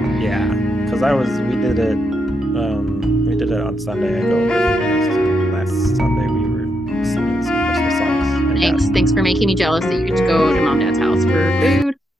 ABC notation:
X:1
M:5/4
L:1/16
Q:1/4=102
K:Bbm
V:1 name="Marimba"
B,2 E4 D2 F2 E2 D2 F2 E2 D2 | E2 A4 G2 B2 G2 E2 G2 F2 E2 | B,2 E4 D2 F2 E2 D2 F2 E2 D2 | E2 A4 G2 B2 G2 E2 G2 F2 E2 |]
V:2 name="Cello"
A,16 z4 | z6 A,2 B,2 F2 E2 D2 z4 | z6 A,2 B,2 F2 E2 D2 z4 | z6 F,2 G,2 D C B,4 C4 |]
V:3 name="Upright bass" clef=bass
B,,,3 B,,,4 B,,,4 E,,2 z2 D,,4 A,, | B,,,3 B,,,4 B,,,4 A,,2 z2 G,,4 C, | B,,,3 B,,,4 B,,,4 E,,2 z2 D,,4 A,, | B,,,3 B,,,4 B,,,4 A,,2 z2 G,,4 C, |]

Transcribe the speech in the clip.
Yeah, because I was we did it um we did it on Sunday. I go over for dinners and last Sunday we were singing some Christmas songs and Dad- Thanks. Thanks for making me jealous that you get to go to mom dad's house for food.